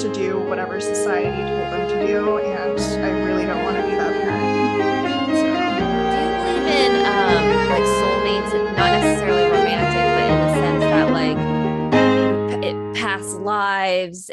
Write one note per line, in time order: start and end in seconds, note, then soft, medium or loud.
0.00 1.20 G#2 soft
0.00 0.09 G#3 soft
0.00 0.42 C4 medium
0.00 0.16 G#4 soft
0.00 2.72 G#4 soft
0.00 0.42 C5 medium
0.09 0.29 G#3 soft
0.21 0.42 G#4 soft
0.34 0.54 G#3 soft
0.46 0.60 A#3 soft
0.46 0.55 C#4 medium
0.46 0.54 C#5 medium
0.60 0.81 G#3 soft
0.72 1.26 D#4 medium
0.72 0.93 G#4 soft
0.72 1.26 D#5 medium
0.86 1.06 G#3 soft
0.99 1.19 G#4 soft
1.11 1.24 G#3 soft
1.24 2.73 C#2 medium
1.24 2.02 F4 medium
1.24 2.02 F5 medium
1.37 1.57 G#3 soft
1.50 1.70 G#4 soft
1.62 1.83 G#3 soft
1.75 1.96 G#4 soft
1.89 2.09 G#3 soft
2.00 2.14 A#3 soft
2.00 2.28 D#4 medium
2.00 2.28 D#5 medium
2.13 2.33 G#3 medium
2.26 2.76 C#4 medium
2.26 2.46 G#4 soft
2.26 2.78 C#5 medium
2.39 2.59 G#3 soft
2.52 2.72 G#4 soft
2.64 2.77 G#3 medium
2.77 4.25 C2 medium
2.77 3.54 D#4 medium
2.77 4.26 G#4 medium
2.77 3.55 D#5 medium
2.90 3.10 G#3 soft
3.03 3.23 D#4 medium
3.15 3.35 G#3 soft
3.28 3.48 D#4 medium
3.41 3.61 G#3 medium
3.53 3.66 A#3 medium
3.53 3.80 F4 medium
3.53 3.80 F5 medium
3.66 3.86 G#3 medium
3.78 3.99 D#4 medium
3.78 4.31 G4 medium
3.78 4.28 G5 medium
3.91 4.11 G#3 medium
4.03 4.24 D#4 medium
4.17 4.29 G#3 medium
4.28 5.76 G#2 medium
4.28 4.81 G#4 loud
4.28 5.77 C5 medium
4.28 4.78 G#5 loud
4.41 4.62 C4 medium
4.54 4.74 D#4 medium
4.66 4.86 C4 medium
4.78 4.99 D#4 medium
4.78 5.04 G4 loud
4.78 5.04 G5 medium
4.91 5.12 C4 medium
5.04 5.17 C#4 medium
5.04 5.12 F4 loud
5.04 5.29 F5 loud
5.17 5.37 C4 medium
5.29 5.50 D#4 medium
5.29 5.56 D#4 loud
5.29 5.56 D#5 medium
5.42 5.63 C4 medium
5.55 5.75 D#4 medium
5.55 5.81 F4 loud
5.55 5.82 F5 loud
5.68 5.80 C4 medium
5.79 7.24 A#1 medium
5.79 6.53 G4 loud
5.79 7.24 C#5 medium
5.79 6.55 G5 medium
5.93 6.12 A#3 medium
6.05 6.25 G4 medium
6.17 6.37 A#3 medium
6.30 6.50 G4 medium
6.42 6.62 A#3 medium
6.53 6.67 C4 medium
6.53 7.26 G4 loud
6.53 7.29 G5 loud
6.68 6.87 A#3 medium
6.80 6.99 G4 medium
6.92 7.11 A#3 medium
7.04 7.23 G4 medium
7.16 7.28 A#3 medium
7.27 8.74 C2 medium
7.27 7.53 G#4 loud
7.27 9.74 G#4 medium
7.27 7.54 G#5 loud
7.40 7.60 G#3 medium
7.52 7.72 G#4 medium
7.52 7.72 A#4 loud
7.52 7.78 A#5 loud
7.65 7.85 G#3 medium
7.70 7.78 C#5 medium
7.77 7.97 G#4 medium
7.77 8.52 C5 loud
7.77 8.52 C6 loud
7.90 8.10 G#3 medium
8.02 8.14 A#3 medium
8.14 8.35 G#3 medium
8.27 8.47 G#4 medium
8.39 8.60 G#3 medium
8.52 8.72 G#4 medium
8.65 8.78 G#3 medium
8.77 9.75 C#2 medium
8.77 9.01 F4 loud
8.77 9.04 F5 loud
8.91 9.11 G#3 medium
9.02 9.11 D#4 loud
9.02 9.23 G#4 medium
9.02 9.27 D#5 medium
9.15 9.35 G#3 medium
9.28 9.53 F4 loud
9.28 9.48 G#4 medium
9.28 9.52 F5 loud
9.40 9.61 G#3 medium
9.53 9.66 A#3 medium
9.53 9.61 G4 loud
9.53 9.77 G5 loud
9.66 9.79 G#3 medium
9.78 10.28 D2 medium
9.78 10.30 F4 loud
9.78 10.26 A#4 medium
9.78 10.28 F5 loud
9.91 10.11 A#3 medium
10.04 10.24 G#4 medium
10.16 10.29 A#3 medium
10.29 11.32 D#2 medium
10.29 10.57 D#4 loud
10.29 11.32 C5 medium
10.29 10.37 D#5 loud
10.43 10.64 D#4 medium
10.55 10.81 C#4 loud
10.55 10.77 G#4 medium
10.55 10.63 C#5 medium
10.69 10.90 D#4 medium
10.81 11.09 D#4 loud
10.81 11.03 G#4 medium
10.81 10.89 D#5 medium
10.95 11.17 D#4 medium
11.08 11.35 C4 loud
11.08 11.22 F4 medium
11.08 11.16 C5 medium
11.22 11.36 D#4 medium
11.35 11.89 D#2 medium
11.35 11.90 A#3 medium
11.35 11.90 A#4 medium
11.35 11.68 C#5 medium
11.49 11.72 D#4 medium
11.64 11.86 G4 medium
11.78 11.90 D#4 medium
11.91 12.21 G#2 medium
11.91 12.21 G#3 loud
11.91 12.21 C4 loud
11.91 12.21 D#4 loud
11.91 12.21 G#4 medium
11.91 12.21 C5 loud
11.91 12.21 D#5 medium
11.91 12.21 D#5 loud
11.91 12.21 G#5 loud